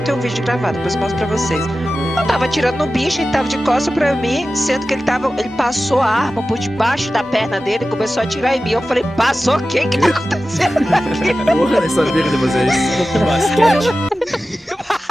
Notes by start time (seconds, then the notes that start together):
Already playing: B2 G4 B4
0.03 G3
0.14 B3
0.23 G3
0.33 D3
0.43 G3
0.53 B3
0.63 G3
0.73 E2 E3 G5
0.84 G3
0.94 B3
1.04 G3
1.14 E3
1.24 G3
1.34 B3 B5
1.44 G3
1.53 E3 E6
1.64 G3
1.74 B3
1.85 G3 D6
1.94 C#3 G4 C#6
2.04 E3
2.15 G3
2.25 A3 B5
2.35 G3
2.45 E3
2.55 C#3 A5
2.65 E3 G5
2.76 G3
2.85 A3
2.96 G3
3.06 E3
3.16 D2 D4 A4 F#5
3.37 E5
3.79 D5
3.90 F#5
4.00 E2 B3 G4 G5
4.21 C4
4.42 D2 D4 G4 B5
4.87 D4 G4 A5
5.11 F#4
5.30 D4 F#5
5.52 E4
5.74 G2 D4 G4 G5
5.95 B3 B4 A5
6.15 G2 D4 G4
6.35 B3 B4 G5
6.57 G2 D4 G4 F#5
6.78 B3 B4
6.88 E5
6.98 B2 D4 G4 D5
7.19 B3 B4
7.39 B2 D4 G4
7.60 B3 B4 G5
7.80 B2 D4 G4 D5
8.00 B3 B4
8.20 E2 G3 G4 E5
8.42 B3 E4 F#5
8.62 E2 G3 G4
8.82 B3 E4 E5
9.02 E2 G3 G4 D5
9.22 B3 E4
9.32 C5
9.42 G2 B3 G4 B4
9.63 E4 B4
9.83 G2 B3 G4
10.03 E4 B4 E5
10.24 G2 B3 G4
10.44 E4 B4
10.65 D2 D4 G4 F5
10.85 F4 B4 A5
11.06 D4 G4
11.26 F4 B4 B5
11.46 D4 G4
11.66 F4 B4
11.86 C2 C4 G4 C6
12.06 E4 C5
12.27 C4 G4
12.46 E4 C5 G5
12.67 C4 G4
12.87 E4 C5
13.06 E2 E4 C5 G5
13.47 F2 D4 C5
13.67 F5
13.88 G2 D4 B4 E5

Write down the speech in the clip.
tenho um vídeo gravado, depois eu mostro pra vocês. Eu tava tirando no bicho, ele tava de costas pra mim, sendo que ele tava. Ele passou a arma por debaixo da perna dele e começou a atirar em mim. Eu falei, basou, o que que tá acontecendo aqui? Porra, nem sabia que ele fazer isso. Basquete?